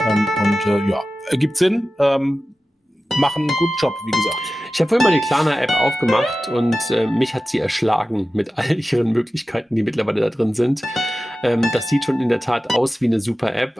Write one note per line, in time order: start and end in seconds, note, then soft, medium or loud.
0.09 0.16 A4 medium
0.16 0.27 A4 soft
0.27 0.36 A4 soft
0.36 0.44 A4 soft
0.44 0.51 A4 medium
0.52 2.42 A4 soft
3.11 3.55 B5 medium
3.49 4.12 C6 medium
4.13 5.26 C6 medium
5.00 6.26 A5 medium
5.69 7.08 F#5 medium
6.08 7.58 E5 medium
6.72 8.47 A5 medium
10.83 11.63 A5 medium
10.96 12.35 F#5 medium
11.63 12.76 A5 medium
12.70 12.76 B5 medium